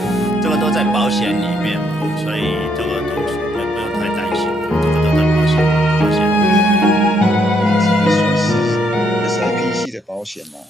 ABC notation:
X:1
M:12/8
L:1/8
Q:3/8=49
K:Ebm
V:1 name="Violin"
a3 f e2 =d4- d z | e3 a3 g f e =d g f |]
V:2 name="Viola"
A F E4 F G A B3 | A G B A G B c3 B3 |]
V:3 name="Violin"
z2 A z2 A z2 A z2 A | z2 G z2 G z2 c z2 A |]
V:4 name="Grand piano"
C,, E c E A, E =D,, F B F A, F | E,, E B E G, E A,, A, [Ec] B,, A, [CB] |]
V:5 name="Cello" clef=bass
A,3 F, E,2 =D,4- D, z | E,3 A,3 G, F, E, =D, G, F, |]